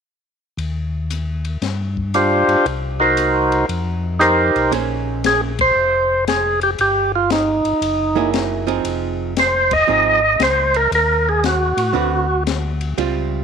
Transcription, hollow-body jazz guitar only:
4.71 5.51 A#3 soft
4.71 5.51 C#4 medium
4.71 5.52 G#4 medium
4.71 5.52 C5 soft
8.15 8.64 F#3 medium
8.15 8.64 A#3 medium
8.15 8.64 E4 medium
8.15 8.65 G#4 medium
8.67 9.33 F3 medium
8.67 9.33 C4 medium
8.67 9.33 D#4 medium
8.67 9.33 G#4 medium
9.88 10.19 F3 soft
9.88 10.19 C4 medium
9.88 10.19 D#4 soft
9.88 10.19 G#4 medium
11.93 12.25 D3 medium
11.93 12.25 C4 medium
11.93 12.26 F#4 medium
11.93 12.26 B4 medium
12.98 13.44 G3 medium
12.98 13.44 C4 medium
12.98 13.44 F4 medium

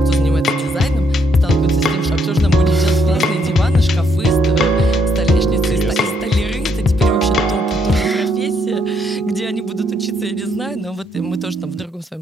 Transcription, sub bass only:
0.00 0.39 C#2 loud
0.67 0.72 C#2 soft
0.81 1.42 C#2 loud
1.50 1.80 C2 medium
1.85 1.93 C#2 soft
2.05 2.17 C#2 medium
2.38 2.51 E2 medium
2.53 3.14 D#2 loud
3.43 3.48 F2 medium
3.56 4.18 F2 medium
4.25 4.56 C#2 medium
4.61 4.78 A1 loud
4.80 4.97 B1 medium
4.95 5.26 A1 loud
5.29 5.91 G#1 loud
6.18 6.24 F#1 soft
6.32 6.69 F#1 medium
6.67 6.98 G#1 medium
7.01 7.09 A#1 soft
7.22 7.34 A#1 medium
7.36 7.54 G#1 medium
7.71 7.88 F#1 medium
7.90 8.03 G#1 medium

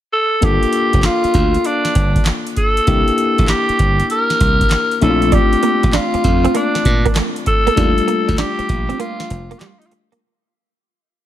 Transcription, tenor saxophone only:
0.13 0.45 A4 loud
0.44 1.04 G4 loud
1.05 1.68 F4 medium
1.66 2.27 D4 medium
2.57 3.45 A4 loud
3.49 4.06 G4 loud
4.11 4.98 A#4 loud
5.03 5.35 A4 medium
5.33 5.94 G4 loud
5.95 6.58 F4 medium
6.56 7.17 D4 medium
7.47 8.35 A4 loud
8.39 8.96 G4 medium
9.00 9.60 F4 medium
9.58 9.68 G4 medium
9.67 9.80 F4 medium
9.79 9.88 D#4 medium
9.86 9.92 F4 medium

